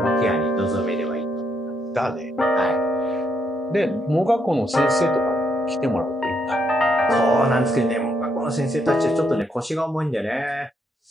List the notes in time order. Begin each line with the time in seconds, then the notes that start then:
0.03 A#3 G4 C5
0.07 D5
2.38 C4 A#4 D5
2.42 D#5
4.73 C4 A#4 D5
4.78 D#5
6.23 A#5
6.52 D5 G5
6.69 D#5 A5
6.81 D#5 F5 A#5
6.99 D5 G5
7.09 A#3 A4 C5
7.13 D5
8.86 E3 E4 G#4 D#5